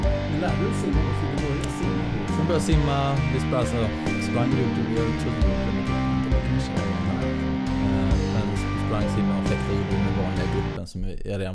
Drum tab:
CC |------|------|------|x-----|
RD |xxxxxx|xxxxxx|xxxxxx|-xxxxx|
SD |---o--|---o--|---o--|---o--|
BD |o-o---|o-----|o-o---|o-----|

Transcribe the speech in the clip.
Men lärde du simma då? Fick du börja simma då? Vi samband- började simma, vi sprang, alltså, sprang Mm. gjorde, vi- jag tror att vi gjorde det med gruppen ändå Mm. kanske. Jag, jag. Eh, Men sp- sprang, simma och fäkta gjorde det med vanliga gruppen som jag redan